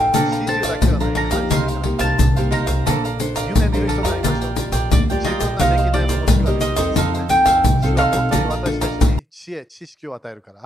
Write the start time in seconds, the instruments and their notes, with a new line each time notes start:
Already playing: upright bass A1, nylon-string guitar C3 A4 C5, cavaquinho A4 C5 F5, mandolin G5
0.14 upright bass A#1, nylon-string guitar A#3 D4 A4 C5, cavaquinho A4 D5 F5 A#5, pandeiro, shaker, surdo
0.32 cavaquinho D5 F5 A#5, pandeiro, shaker
0.47 nylon-string guitar D4 A4 C5, mandolin A5, muted cavaquinho stroke, pandeiro
0.63 cavaquinho D5 F5, pandeiro, shaker, surdo
0.82 upright bass A#1, nylon-string guitar F3, pandeiro, shaker, surdo
1.00 nylon-string guitar D4 A4 C5, cavaquinho D5 F5 A#5, pandeiro, shaker
1.15 cavaquinho A4 D5 F5 A#5, mandolin A#5, pandeiro, surdo
1.31 upright bass F2, nylon-string guitar A#3 D#4 G4, cavaquinho D5 F5 A#5, pandeiro, shaker, surdo
1.50 upright bass C2, nylon-string guitar C3, cavaquinho D#4 A#4 C5 F5, mandolin C6, pandeiro, shaker, surdo
1.68 cavaquinho A#4 C5 F5, pandeiro, shaker
1.84 nylon-string guitar A#3 D#4 G4, pandeiro, surdo
1.99 upright bass C2, cavaquinho A#4 C5 F5, mandolin A5, pandeiro, shaker, surdo
2.18 upright bass C2, nylon-string guitar C3, muted cavaquinho stroke, pandeiro, shaker, surdo
2.36 nylon-string guitar A#3 D#4 G4, cavaquinho A#4 C5 F5, pandeiro, shaker
2.51 cavaquinho D#4 A#4 C5 F5, mandolin A#5, pandeiro
2.66 upright bass C2, cavaquinho A#4 C5 F5, pandeiro, shaker
2.86 upright bass A#1, nylon-string guitar A#3 D4 A4 C5, cavaquinho A4 D5 F5 A#5, pandeiro, shaker, surdo
3.04 cavaquinho D5 F5 A#5, pandeiro, shaker
3.19 nylon-string guitar D4 A4 C5, muted cavaquinho stroke, pandeiro, shaker
3.36 cavaquinho D5 F5 A#5, pandeiro, shaker, surdo
3.55 upright bass A#1, nylon-string guitar F3, pandeiro, shaker, surdo
3.72 nylon-string guitar D4 A4 C5, cavaquinho D5 F5 A#5, pandeiro, shaker
3.87 cavaquinho A4 D5 F5 A#5, pandeiro, surdo
4.03 upright bass F2, nylon-string guitar F4 G4 D5, cavaquinho D5 F5 A#5, pandeiro, shaker, surdo
4.23 upright bass A#1, nylon-string guitar A#3, cavaquinho F4 A#4 D5 G5, pandeiro, shaker, surdo
4.41 cavaquinho A#4 D5 G5, pandeiro, shaker
4.56 nylon-string guitar F4 G4 D5, pandeiro, shaker, surdo
4.72 upright bass A#1, cavaquinho A#4 D5 G5, pandeiro, shaker, surdo
4.91 upright bass D2, nylon-string guitar A#3, mandolin D5, muted cavaquinho stroke, pandeiro, shaker, surdo
5.10 nylon-string guitar F4 G4 D5, cavaquinho A#4 D5 G5, pandeiro, shaker
5.24 cavaquinho F4 A#4 D5 G5, mandolin D#5, pandeiro
5.40 upright bass A#1, cavaquinho A#4 D5 G5, pandeiro, shaker
5.60 upright bass C2, nylon-string guitar C3 A#3 D#4 G4, cavaquinho D#4 A#4 C5 D#5, mandolin F5, pandeiro, shaker, surdo
5.78 cavaquinho A#4 C5 D#5, pandeiro, shaker
5.93 nylon-string guitar A#3 D#4 G4, mandolin D5, muted cavaquinho stroke, pandeiro
6.09 cavaquinho A#4 C5, pandeiro, shaker, surdo
6.28 upright bass C2, nylon-string guitar G3, pandeiro, shaker, surdo
6.46 nylon-string guitar A#3 D#4 G4, cavaquinho A#4 C5 D#5, pandeiro, shaker
6.61 cavaquinho D#4 A#4 C5 D#5, mandolin D#5, pandeiro, shaker
6.76 upright bass E2, nylon-string guitar C4 D#4 A4, cavaquinho A#4 C5 D#5, pandeiro, shaker, surdo
6.96 upright bass F2, nylon-string guitar F3, cavaquinho D#4 A4 C5 F5, pandeiro, shaker, surdo
7.14 cavaquinho A4 C5 F5, pandeiro, shaker
7.29 nylon-string guitar C4 D#4 A4, mandolin G5, pandeiro, shaker, surdo
7.45 upright bass F2, cavaquinho A4 C5 F5, pandeiro, shaker, surdo
7.64 upright bass C2, nylon-string guitar C3, muted cavaquinho stroke, pandeiro, shaker, surdo
7.82 nylon-string guitar C4 D#4 A4, cavaquinho A4 C5 F5, pandeiro, shaker
7.97 cavaquinho D#4 A4 C5 F5, mandolin F5, pandeiro
8.12 upright bass B1, cavaquinho A4 C5 F5, pandeiro, shaker
8.31 upright bass A#1, nylon-string guitar A#3 D4 F4 A4, cavaquinho A4 D5 F5 A#5, pandeiro, shaker, surdo
8.50 cavaquinho D5 F5 A#5, pandeiro, shaker
8.65 nylon-string guitar D4 F4 A4, muted cavaquinho stroke, pandeiro
8.81 cavaquinho D5 F5 A#5, pandeiro, shaker, surdo
9.01 upright bass A#1, nylon-string guitar F3, pandeiro, shaker, surdo